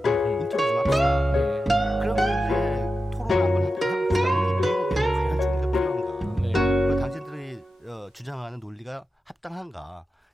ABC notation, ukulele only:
X:1
M:4/4
L:1/8
Q:"Swing" 1/4=74
K:F#
V:1 name="Ukulele"
[EGBc] [EGc] [EGBc] [Gc]2 [EGc] [EGBc]2 | [EFAc] [Fc] [EFAc] [Fc]2 [Fc] [EFAc]2 | [FAc] z6 z |]